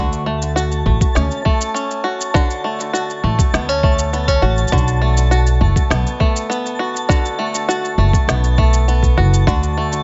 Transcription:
0.00 0.81 D2 medium
0.00 0.26 D3 medium
0.00 0.26 A3 medium
0.00 0.56 F#4 medium
0.00 10.03 A5 medium
0.13 shaker soft
0.26 0.85 A3 medium
0.42 shaker medium
0.56 2.03 F#4 medium
0.56 shaker soft
0.72 shaker soft
0.86 0.98 A1 medium
0.86 1.45 A3 soft
0.86 kick soft
1.01 kick medium
1.01 shaker medium
1.15 1.28 D2 medium
1.15 1.45 C#4 medium
1.15 snare medium
1.15 shaker soft
1.31 shaker soft
1.45 2.64 A3 medium
1.45 kick medium
1.61 shaker medium
1.74 3.53 C#4 medium
1.74 shaker soft
1.91 shaker soft
2.04 2.34 F#4 medium
2.21 shaker medium
2.34 4.71 D3 medium
2.34 2.93 F#4 medium
2.34 kick loud
2.34 shaker medium
2.50 shaker soft
2.64 3.23 A3 medium
2.80 shaker medium
2.93 4.41 F#4 medium
2.93 shaker medium
3.10 shaker soft
3.24 3.36 A1 medium
3.24 3.83 A3 medium
3.39 kick loud
3.39 shaker medium
3.54 4.38 D2 medium
3.54 3.69 B3 medium
3.54 snare medium
3.54 shaker medium
3.69 4.13 C#4 soft
3.69 shaker soft
3.83 5.01 A3 medium
3.83 kick loud
3.99 shaker medium
4.13 4.28 B3 medium
4.13 shaker medium
4.28 4.73 C#4 soft
4.28 kick medium
4.28 shaker soft
4.42 4.66 A1 medium
4.42 4.73 F#4 medium
4.58 shaker soft
4.68 shaker soft
4.72 5.56 B1 medium
4.72 7.08 D3 medium
4.72 5.31 F#4 medium
4.72 kick loud
4.78 shaker soft
4.88 shaker soft
5.02 5.60 A3 medium
5.17 shaker medium
5.31 6.78 F#4 medium
5.31 shaker medium
5.47 shaker soft
5.61 5.73 F#1 medium
5.61 6.20 A3 soft
5.61 kick medium
5.76 kick loud
5.76 shaker medium
5.90 6.02 B1 medium
5.90 6.48 B3 medium
5.90 snare medium
5.90 shaker medium
6.07 shaker soft
6.20 7.38 A3 medium
6.20 kick loud
6.36 shaker medium
6.50 8.27 B3 medium
6.50 shaker medium
6.66 shaker soft
6.79 7.09 F#4 medium
6.96 shaker medium
7.09 9.46 D3 medium
7.09 7.68 F#4 medium
7.09 kick loud
7.09 shaker medium
7.26 shaker soft
7.39 7.98 A3 medium
7.55 shaker medium
7.68 9.16 F#4 medium
7.68 shaker soft
7.85 shaker soft
7.98 8.10 F#1 medium
7.98 8.58 A3 medium
8.13 kick loud
8.13 shaker medium
8.27 9.12 B1 medium
8.27 8.87 B3 medium
8.27 snare medium
8.27 shaker medium
8.44 shaker soft
8.58 9.77 A3 medium
8.58 kick medium
8.74 shaker medium
8.88 9.47 B3 medium
8.88 shaker soft
9.03 kick medium
9.03 shaker soft
9.17 9.41 F#1 medium
9.17 9.47 F#4 medium
9.34 shaker medium
9.47 10.03 D2 medium
9.47 10.03 D3 medium
9.47 10.03 F#4 medium
9.47 kick loud
9.47 shaker soft
9.63 shaker soft
9.77 10.03 A3 medium
9.93 shaker medium

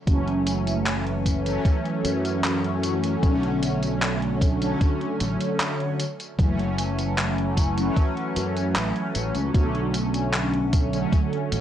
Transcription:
0.05 1.57 F#1 medium
0.05 1.40 E3 medium
0.05 1.41 F#3 medium
0.05 1.41 A3 medium
0.05 1.42 C#4 loud
0.05 kick loud
0.05 closed hi-hat medium
0.05 tambourine soft
0.27 closed hi-hat soft
0.47 closed hi-hat loud
0.47 tambourine medium
0.67 closed hi-hat medium
0.67 tambourine soft
0.86 clap loud
0.86 closed hi-hat medium
0.86 tambourine soft
1.06 closed hi-hat soft
1.26 kick medium
1.26 closed hi-hat medium
1.26 tambourine medium
1.44 3.18 E3 medium
1.44 3.18 F#3 medium
1.44 3.19 A3 medium
1.44 3.19 C#4 loud
1.44 closed hi-hat medium
1.44 tambourine soft
1.65 kick loud
1.65 closed hi-hat medium
1.65 tambourine soft
1.85 closed hi-hat soft
2.05 3.15 F#2 medium
2.05 closed hi-hat medium
2.05 tambourine medium
2.25 closed hi-hat medium
2.25 tambourine soft
2.44 clap loud
2.44 closed hi-hat medium
2.44 tambourine soft
2.64 closed hi-hat soft
2.83 closed hi-hat loud
2.83 tambourine medium
3.04 closed hi-hat medium
3.04 tambourine soft
3.22 4.73 B1 loud
3.22 4.56 D3 medium
3.22 4.57 F#3 medium
3.22 4.57 A3 medium
3.22 4.58 C#4 loud
3.22 kick loud
3.22 closed hi-hat medium
3.22 tambourine soft
3.43 closed hi-hat soft
3.63 closed hi-hat medium
3.63 tambourine medium
3.83 closed hi-hat medium
3.83 tambourine soft
4.02 clap loud
4.02 closed hi-hat medium
4.02 tambourine soft
4.22 closed hi-hat soft
4.41 kick loud
4.41 closed hi-hat medium
4.41 tambourine medium
4.60 5.97 D3 medium
4.60 5.97 F#3 medium
4.60 5.98 A3 medium
4.60 5.98 C#4 loud
4.60 closed hi-hat medium
4.60 tambourine soft
4.81 kick loud
4.81 closed hi-hat medium
4.81 tambourine soft
5.01 closed hi-hat soft
5.20 5.36 A1 medium
5.20 closed hi-hat medium
5.20 tambourine medium
5.41 closed hi-hat medium
5.41 tambourine soft
5.60 clap loud
5.60 closed hi-hat medium
5.60 tambourine soft
5.80 closed hi-hat soft
6.00 closed hi-hat medium
6.00 tambourine medium
6.20 closed hi-hat medium
6.20 tambourine soft
6.37 7.89 F#1 loud
6.37 7.72 E3 medium
6.37 7.73 F#3 medium
6.37 7.73 A3 medium
6.37 7.74 C#4 medium
6.37 kick loud
6.37 closed hi-hat medium
6.37 tambourine soft
6.59 closed hi-hat soft
6.78 closed hi-hat medium
6.78 tambourine medium
6.99 closed hi-hat medium
6.99 tambourine soft
7.18 clap loud
7.18 closed hi-hat medium
7.18 tambourine soft
7.38 closed hi-hat soft
7.57 kick medium
7.57 closed hi-hat medium
7.57 tambourine medium
7.76 9.49 E3 medium
7.76 9.50 F#3 medium
7.76 9.51 A3 medium
7.76 9.51 C#4 loud
7.76 closed hi-hat soft
7.76 tambourine soft
7.97 kick loud
7.97 closed hi-hat medium
7.97 tambourine soft
8.17 closed hi-hat soft
8.36 8.75 F#2 medium
8.36 closed hi-hat medium
8.36 tambourine medium
8.57 closed hi-hat soft
8.57 tambourine soft
8.76 8.91 A1 medium
8.76 clap loud
8.76 closed hi-hat soft
8.76 tambourine soft
8.96 closed hi-hat soft
9.15 9.30 A1 medium
9.15 closed hi-hat medium
9.15 tambourine medium
9.35 9.50 C#2 medium
9.35 closed hi-hat medium
9.35 tambourine soft
9.53 11.04 B1 loud
9.53 10.88 D3 medium
9.53 10.88 F#3 medium
9.53 10.89 A3 medium
9.53 10.89 C#4 medium
9.53 kick loud
9.53 closed hi-hat medium
9.53 tambourine soft
9.75 closed hi-hat soft
9.94 closed hi-hat medium
9.94 tambourine medium
10.14 closed hi-hat soft
10.14 tambourine soft
10.33 clap loud
10.33 closed hi-hat soft
10.33 tambourine soft
10.54 closed hi-hat soft
10.73 kick loud
10.73 closed hi-hat medium
10.73 tambourine medium
10.92 11.60 D3 medium
10.92 11.60 F#3 medium
10.92 11.60 A3 medium
10.92 11.60 C#4 loud
10.92 closed hi-hat soft
10.92 tambourine soft
11.12 kick loud
11.12 closed hi-hat soft
11.12 tambourine soft
11.33 closed hi-hat soft
11.52 11.60 A1 medium
11.52 closed hi-hat medium
11.52 tambourine medium

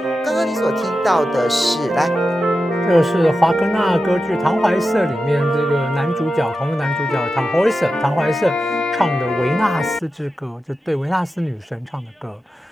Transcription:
0.00 0.15 C3 medium
0.00 0.31 C4 medium
0.00 0.29 C5 medium
0.00 0.29 D#5 soft
0.04 0.29 G5 soft
0.30 1.11 C3 medium
0.30 0.82 A3 medium
0.30 0.58 C5 soft
0.30 0.42 C5 medium
0.30 0.58 A5 soft
0.55 0.84 A#4 medium
0.55 0.84 D#5 soft
0.55 0.84 C6 soft
0.82 1.08 A4 medium
0.82 1.08 C5 soft
0.82 1.08 A5 soft
1.09 1.88 D3 medium
1.09 1.90 A#3 medium
1.09 1.61 G4 medium
1.09 1.38 D5 soft
1.09 1.37 A#5 soft
1.35 1.66 F5 soft
1.35 1.63 D6 soft
1.62 1.74 F4 medium
1.62 1.90 D5 soft
1.62 1.87 A#5 soft
1.88 2.71 C3 medium
1.88 3.48 F3 medium
1.88 2.15 C5 medium
1.88 2.17 C5 medium
1.88 2.16 F5 soft
2.14 2.28 A#4 medium
2.14 2.45 D#5 soft
2.14 2.43 A5 soft
2.41 2.54 A4 medium
2.41 2.69 C5 soft
2.41 2.68 F5 soft
2.68 3.51 A#2 medium
2.68 3.21 G4 medium
2.68 2.98 A#4 soft
2.68 2.96 F5 medium
2.95 3.26 D5 soft
2.95 3.23 A#5 soft
3.22 3.35 F4 medium
3.22 3.50 A#4 soft
3.22 3.49 F5 soft
3.49 4.32 D#2 medium
3.49 4.29 G3 medium
3.49 3.61 A#4 medium
3.49 3.78 A#4 soft
3.49 3.78 G5 soft
3.77 3.89 A4 medium
3.77 4.05 D#5 soft
3.77 4.05 A#5 soft
4.03 4.16 G4 medium
4.03 4.30 A#4 soft
4.03 4.29 G5 soft
4.30 5.13 F2 medium
4.30 5.12 A3 medium
4.30 4.85 F4 medium
4.30 4.60 F5 soft
4.30 4.58 A5 soft
4.57 4.88 D#5 soft
4.57 4.86 C6 soft
4.85 5.13 A4 medium
4.85 5.14 F5 soft
4.85 5.12 A5 soft
5.12 6.50 A#2 soft
5.12 6.36 A#3 medium
5.12 6.51 A#4 medium
5.12 5.45 F5 soft
5.12 5.42 A#5 soft
5.40 5.72 D5 soft
5.40 5.71 D6 soft
5.70 6.01 F5 soft
5.70 5.99 A#5 soft
5.97 6.25 D5 soft
5.97 6.24 D6 soft
6.25 6.55 F5 soft
6.25 6.54 A#5 soft
6.53 6.81 D5 soft
6.53 6.81 D6 soft
6.81 7.49 A#2 medium
6.81 7.12 A#4 medium
7.08 7.18 D4 soft
7.08 7.18 F4 soft
7.08 7.40 A4 medium
7.36 7.46 D4 soft
7.36 7.46 F4 soft
7.36 7.64 G4 medium
7.62 8.30 C3 medium
7.62 7.90 F4 medium
7.62 9.99 F5 medium
7.90 7.99 A3 soft
7.90 8.03 D4 medium
7.90 8.00 D#4 soft
8.16 8.27 A3 soft
8.16 8.26 D#4 soft
8.16 8.44 D#4 medium
8.44 9.12 A#2 soft
8.44 9.01 F4 medium
8.71 8.80 A#3 soft
8.71 8.81 D4 soft
8.98 9.08 A#3 soft
8.98 9.07 D4 soft
8.98 9.25 G4 medium
9.24 9.92 F2 medium
9.24 9.80 F4 medium
9.52 9.62 A#3 soft
9.52 9.61 D4 soft
9.78 9.88 A#3 soft
9.78 9.88 D4 soft
9.78 9.99 A#4 medium

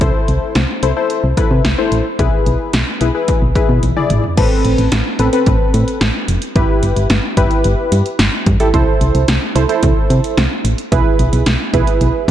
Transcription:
0.01 0.11 C2 loud
0.01 0.53 E4 medium
0.01 0.53 A4 medium
0.01 0.53 C5 medium
0.01 kick loud
0.01 closed hi-hat medium
0.28 0.38 C2 loud
0.28 closed hi-hat medium
0.55 0.66 C2 loud
0.55 snare loud
0.55 closed hi-hat medium
0.83 0.93 C2 medium
0.83 0.92 E4 medium
0.83 0.92 A4 medium
0.83 0.92 C5 medium
0.83 closed hi-hat medium
0.97 1.23 E4 medium
0.97 1.23 A4 medium
0.97 1.23 C5 medium
1.10 closed hi-hat medium
1.24 1.34 C2 loud
1.37 1.64 E4 medium
1.37 1.64 A4 medium
1.37 1.64 B4 medium
1.37 kick medium
1.37 closed hi-hat medium
1.51 1.61 C3 loud
1.65 1.75 C2 medium
1.65 snare loud
1.65 closed hi-hat medium
1.78 2.04 E4 medium
1.78 2.04 A4 medium
1.78 2.04 C5 medium
1.92 2.02 A1 medium
1.92 closed hi-hat medium
2.19 2.29 B1 loud
2.19 2.71 E4 medium
2.19 2.71 G#4 medium
2.19 2.71 B4 medium
2.19 kick loud
2.19 closed hi-hat medium
2.46 2.56 B1 loud
2.46 closed hi-hat medium
2.73 2.84 B1 loud
2.73 snare loud
2.73 closed hi-hat medium
3.01 3.11 B1 loud
3.01 3.10 E4 medium
3.01 3.10 G#4 medium
3.01 3.10 B4 medium
3.01 closed hi-hat medium
3.15 3.41 E4 medium
3.15 3.41 G#4 medium
3.15 3.41 B4 medium
3.28 kick medium
3.28 closed hi-hat medium
3.42 3.52 B1 medium
3.55 3.82 E4 medium
3.55 3.82 G#4 medium
3.55 3.82 B4 medium
3.55 kick medium
3.55 closed hi-hat medium
3.69 3.79 B2 loud
3.83 3.93 B1 medium
3.83 closed hi-hat medium
3.83 high tom medium
3.97 4.23 E4 medium
3.97 4.23 G#4 medium
3.97 4.23 D5 medium
3.97 mid tom medium
4.10 4.20 G#1 medium
4.10 closed hi-hat medium
4.10 mid tom medium
4.24 floor tom medium
4.37 4.47 A1 loud
4.37 4.90 C4 medium
4.37 4.90 A4 medium
4.37 4.90 B4 medium
4.37 kick loud
4.37 closed hi-hat medium
4.37 crash loud
4.65 4.75 A1 loud
4.65 closed hi-hat medium
4.78 4.88 A1 loud
4.78 closed hi-hat medium
4.92 5.02 A1 loud
4.92 snare loud
4.92 closed hi-hat medium
5.19 5.29 A1 loud
5.19 5.28 C4 medium
5.19 5.28 A4 medium
5.19 5.28 B4 medium
5.19 closed hi-hat medium
5.33 6.03 C4 medium
5.33 6.03 A4 medium
5.33 6.03 B4 medium
5.33 closed hi-hat medium
5.46 5.57 A1 loud
5.46 kick medium
5.46 closed hi-hat medium
5.74 5.84 A2 loud
5.74 closed hi-hat medium
5.88 closed hi-hat soft
6.01 6.11 A1 loud
6.01 snare loud
6.01 closed hi-hat medium
6.28 6.38 F1 loud
6.28 closed hi-hat medium
6.42 closed hi-hat medium
6.56 6.66 G1 loud
6.56 7.08 E4 medium
6.56 7.08 G4 medium
6.56 7.08 B4 loud
6.56 kick loud
6.56 closed hi-hat medium
6.83 6.93 G1 loud
6.83 closed hi-hat medium
6.96 7.07 G1 loud
6.96 closed hi-hat medium
7.10 7.20 G1 loud
7.10 snare loud
7.10 closed hi-hat medium
7.37 7.47 G1 loud
7.37 8.07 E4 medium
7.37 8.07 G4 medium
7.37 8.07 B4 loud
7.37 kick medium
7.37 closed hi-hat medium
7.51 closed hi-hat medium
7.64 7.75 G1 loud
7.64 closed hi-hat medium
7.92 8.02 G2 loud
7.92 closed hi-hat medium
8.06 closed hi-hat soft
8.19 8.29 G1 loud
8.19 snare loud
8.19 closed hi-hat medium
8.46 8.56 G2 loud
8.46 kick loud
8.46 closed hi-hat medium
8.60 8.69 E4 medium
8.60 8.69 G4 medium
8.60 8.69 A4 medium
8.60 closed hi-hat medium
8.74 8.84 C2 loud
8.74 9.26 E4 medium
8.74 9.26 A4 medium
8.74 9.26 C5 loud
8.74 kick loud
8.74 closed hi-hat medium
9.01 9.11 C2 loud
9.01 closed hi-hat medium
9.15 9.25 C2 loud
9.15 closed hi-hat medium
9.28 9.38 C2 loud
9.28 snare loud
9.28 closed hi-hat medium
9.55 9.66 C2 loud
9.55 9.64 E4 medium
9.55 9.64 A4 medium
9.55 9.64 C5 loud
9.55 closed hi-hat medium
9.69 10.39 E4 medium
9.69 10.39 A4 medium
9.69 10.39 C5 medium
9.69 closed hi-hat medium
9.83 9.93 C2 loud
9.83 kick medium
9.83 closed hi-hat medium
10.10 10.20 C3 loud
10.10 closed hi-hat medium
10.24 closed hi-hat medium
10.37 10.47 C2 medium
10.37 snare loud
10.37 closed hi-hat medium
10.65 10.75 A1 medium
10.65 closed hi-hat medium
10.78 closed hi-hat medium
10.92 11.02 B1 loud
10.92 11.44 E4 medium
10.92 11.44 G#4 medium
10.92 11.44 B4 loud
10.92 kick loud
10.92 closed hi-hat medium
11.19 11.29 B1 loud
11.19 closed hi-hat medium
11.33 11.43 B1 loud
11.33 closed hi-hat medium
11.46 11.56 B1 loud
11.46 snare loud
11.46 closed hi-hat medium
11.74 11.84 B1 loud
11.74 12.31 E4 medium
11.74 12.31 G#4 medium
11.74 12.31 B4 medium
11.74 kick medium
11.74 closed hi-hat medium
11.87 closed hi-hat medium
12.01 12.11 B1 loud
12.01 closed hi-hat medium

